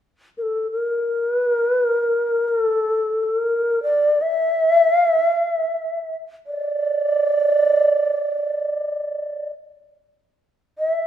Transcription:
0.38 0.43 A#4 soft
0.42 0.71 A4 soft
0.71 1.33 A#4 medium
1.33 1.50 B4 medium
1.50 1.68 A#4 medium
1.68 1.84 B4 medium
1.84 2.48 A#4 medium
2.48 2.60 A#4 medium
2.60 3.23 A4 medium
3.23 3.36 A4 medium
3.36 3.82 A#4 medium
3.83 4.23 D5 medium
4.21 4.92 E5 medium
4.92 5.07 F5 medium
5.07 5.31 E5 medium
5.31 5.46 F5 medium
5.46 6.17 E5 medium
6.47 9.49 D5 medium
10.79 11.06 E5 medium

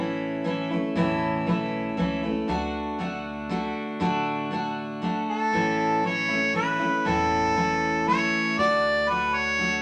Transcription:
0.00 0.65 A1 medium
0.00 0.43 E3 medium
0.00 0.45 A3 medium
0.00 0.45 C#4 medium
0.00 0.46 E4 medium
0.44 0.70 E3 medium
0.44 0.70 A3 medium
0.44 0.70 C#4 medium
0.44 0.69 E4 medium
0.70 0.95 A3 soft
0.70 0.96 C#4 soft
0.70 0.96 E4 soft
0.95 1.36 E1 medium
0.95 1.46 A2 medium
0.95 1.45 E3 medium
0.95 1.47 A3 medium
0.95 1.47 C#4 medium
0.95 1.47 E4 medium
1.46 1.90 B1 medium
1.46 1.96 E3 medium
1.46 1.98 A3 medium
1.46 1.98 C#4 medium
1.46 1.99 E4 medium
1.97 2.41 C#2 medium
1.97 2.23 E3 medium
1.97 2.23 A3 medium
1.97 2.23 C#4 medium
1.97 2.21 E4 medium
2.22 2.47 A3 soft
2.22 2.49 C#4 soft
2.22 2.48 E4 soft
2.48 3.70 D2 medium
2.48 2.98 D3 medium
2.48 2.99 A3 medium
2.48 2.99 D4 medium
2.48 3.00 F#4 medium
2.99 3.48 D3 medium
2.99 3.50 A3 medium
2.99 3.50 D4 medium
2.99 3.51 F#4 medium
3.49 3.99 D3 medium
3.49 4.00 A3 medium
3.49 4.00 D4 medium
3.49 4.01 F#4 medium
4.00 5.23 A1 medium
4.00 4.50 D3 medium
4.00 4.51 A3 medium
4.00 4.52 D4 medium
4.00 4.52 F#4 medium
4.51 5.00 D3 medium
4.51 5.01 A3 medium
4.51 5.02 D4 medium
4.51 5.03 F#4 medium
5.02 5.53 D3 medium
5.02 5.52 A3 medium
5.02 5.54 D4 medium
5.02 5.54 F#4 medium
5.30 6.01 A4 medium
5.52 6.75 A1 medium
5.52 6.04 A2 medium
5.52 6.02 E3 medium
5.52 6.03 A3 medium
5.52 6.04 C#4 medium
5.52 6.05 E4 medium
6.03 6.29 E3 soft
6.03 6.30 A3 medium
6.03 6.29 C#4 medium
6.03 6.27 E4 medium
6.03 6.53 C#5 medium
6.28 6.53 A3 soft
6.28 6.54 C#4 soft
6.28 6.54 E4 soft
6.54 6.80 E3 medium
6.54 6.80 A3 medium
6.54 6.79 C#4 medium
6.54 6.78 E4 medium
6.54 7.08 B4 medium
6.79 7.05 A3 soft
6.79 7.05 C#4 soft
6.79 7.05 E4 soft
7.05 8.28 E1 medium
7.05 7.56 A2 medium
7.05 7.54 E3 medium
7.05 7.56 A3 medium
7.05 7.56 C#4 medium
7.05 7.57 E4 medium
7.05 8.07 A4 medium
7.55 8.05 E3 soft
7.55 8.07 A3 soft
7.55 8.07 C#4 medium
7.55 8.08 E4 medium
8.06 8.57 E3 medium
8.06 8.58 A3 medium
8.06 8.59 C#4 medium
8.06 8.59 E4 medium
8.06 8.55 C#5 medium
8.58 9.80 D2 medium
8.58 9.08 D3 medium
8.58 9.08 A3 medium
8.58 9.10 D4 medium
8.58 9.11 F#4 medium
8.58 9.11 D5 medium
9.09 9.58 D3 soft
9.09 9.59 A3 medium
9.09 9.60 D4 medium
9.09 9.61 F#4 medium
9.09 9.36 B4 medium
9.35 9.81 C#5 medium
9.59 9.81 D3 medium
9.59 9.81 A3 soft
9.59 9.81 D4 medium
9.59 9.81 F#4 medium

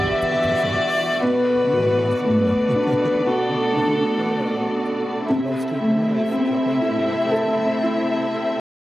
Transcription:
0.00 1.18 E2 medium
0.00 0.17 D3 soft
0.00 1.18 E3 soft
0.00 1.24 G3 soft
0.00 1.19 B3 soft
0.00 5.25 F#4 soft
0.00 1.18 G4 soft
0.00 0.22 D5 medium
0.00 1.20 E5 medium
0.23 1.20 D5 medium
1.22 5.25 B2 medium
1.22 5.25 B3 medium
1.22 8.60 A4 soft
1.22 2.21 B4 medium
1.22 5.25 D5 medium
1.73 3.73 F#3 soft
2.24 4.24 A3 soft
2.24 3.30 B4 medium
2.75 3.75 D4 soft
3.26 5.25 F#4 soft
3.26 4.79 A4 medium
3.76 5.25 D4 soft
5.29 8.60 C3 medium
5.29 8.60 C4 medium
5.29 8.60 E4 medium
5.29 8.60 E5 medium
5.80 7.79 A3 soft
6.31 8.31 C4 soft
6.81 7.81 E4 soft
7.31 8.60 A4 soft
7.83 8.60 E4 soft

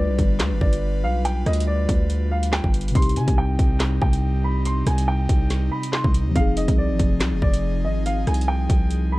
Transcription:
0.00 0.10 D2 loud
0.00 2.89 G3 medium
0.00 2.91 G3 medium
0.00 2.91 D4 medium
0.00 2.92 F4 medium
0.00 2.92 B4 medium
0.00 2.94 B4 medium
0.00 0.57 D5 medium
0.09 0.18 B1 loud
0.19 0.41 G1 loud
0.19 kick loud
0.19 closed hi-hat medium
0.40 0.53 D2 loud
0.40 snare loud
0.40 clap loud
0.40 closed hi-hat medium
0.51 0.61 G1 loud
0.61 1.05 G1 loud
0.61 1.01 D5 medium
0.61 kick loud
0.73 closed hi-hat medium
1.04 1.44 B1 loud
1.04 1.20 F5 medium
1.25 1.41 G5 medium
1.25 closed hi-hat medium
1.46 1.87 D2 loud
1.46 1.63 D#5 medium
1.46 cross-stick medium
1.46 closed hi-hat medium
1.53 closed hi-hat medium
1.60 closed hi-hat medium
1.67 2.27 D5 medium
1.89 2.61 D2 loud
1.89 kick loud
1.89 closed hi-hat medium
2.10 closed hi-hat medium
2.31 2.48 F5 medium
2.43 closed hi-hat medium
2.53 2.69 G5 medium
2.53 snare loud
2.53 clap medium
2.64 2.94 G1 loud
2.64 kick loud
2.74 closed hi-hat medium
2.81 closed hi-hat medium
2.88 6.29 C3 medium
2.88 closed hi-hat medium
2.94 3.18 C2 loud
2.94 6.32 C3 medium
2.94 6.32 G3 medium
2.94 6.31 C4 medium
2.94 9.19 D#4 medium
2.94 6.32 D#4 medium
2.94 3.11 C6 loud
2.94 kick loud
2.94 closed hi-hat medium
3.00 6.34 G4 medium
3.00 closed hi-hat medium
3.09 closed hi-hat medium
3.16 3.27 C3 loud
3.16 3.33 G#5 medium
3.16 closed hi-hat medium
3.28 3.58 C2 loud
3.28 kick loud
3.28 closed hi-hat medium
3.38 3.98 G5 medium
3.59 4.00 C2 loud
3.59 kick loud
3.59 closed hi-hat medium
3.80 snare loud
3.80 clap loud
3.80 closed hi-hat medium
4.02 4.83 C2 loud
4.02 4.42 G5 medium
4.02 kick loud
4.13 closed hi-hat medium
4.44 4.60 B5 medium
4.65 4.82 C6 medium
4.65 closed hi-hat medium
4.87 5.27 C2 loud
4.87 5.03 G#5 medium
4.87 cross-stick medium
4.87 closed hi-hat medium
4.98 closed hi-hat medium
5.08 5.68 G5 medium
5.29 5.70 C2 loud
5.29 kick loud
5.29 closed hi-hat medium
5.50 snare medium
5.50 closed hi-hat medium
5.71 5.88 B5 medium
5.83 closed hi-hat medium
5.92 6.09 C6 medium
5.92 snare loud
5.92 clap medium
6.04 6.27 C2 loud
6.04 kick loud
6.14 closed hi-hat medium
6.26 6.35 D#2 loud
6.31 9.19 F3 medium
6.31 9.19 C4 medium
6.36 6.67 F1 loud
6.36 9.19 F3 medium
6.36 9.19 D#4 medium
6.36 9.19 G#4 medium
6.36 6.52 F5 medium
6.36 kick loud
6.36 closed hi-hat medium
6.40 9.19 G#4 medium
6.57 6.73 D#5 medium
6.57 closed hi-hat medium
6.68 6.91 C2 loud
6.68 kick loud
6.68 closed hi-hat medium
6.78 7.38 D5 medium
6.89 6.99 G#1 loud
6.99 7.22 F1 loud
6.99 kick loud
6.99 closed hi-hat medium
7.20 7.34 C2 loud
7.20 snare loud
7.20 clap loud
7.20 closed hi-hat medium
7.32 7.42 F1 loud
7.42 7.86 F1 loud
7.42 7.82 D5 medium
7.42 kick loud
7.54 closed hi-hat medium
7.84 8.25 G#1 loud
7.84 8.01 D#5 medium
8.06 8.22 F5 medium
8.06 closed hi-hat medium
8.27 8.68 C2 loud
8.27 8.43 G#5 medium
8.27 cross-stick medium
8.27 closed hi-hat medium
8.34 closed hi-hat medium
8.41 closed hi-hat medium
8.48 9.08 G5 medium
8.70 9.19 C2 loud
8.70 kick loud
8.70 closed hi-hat medium
8.91 closed hi-hat medium
9.12 9.19 B5 medium

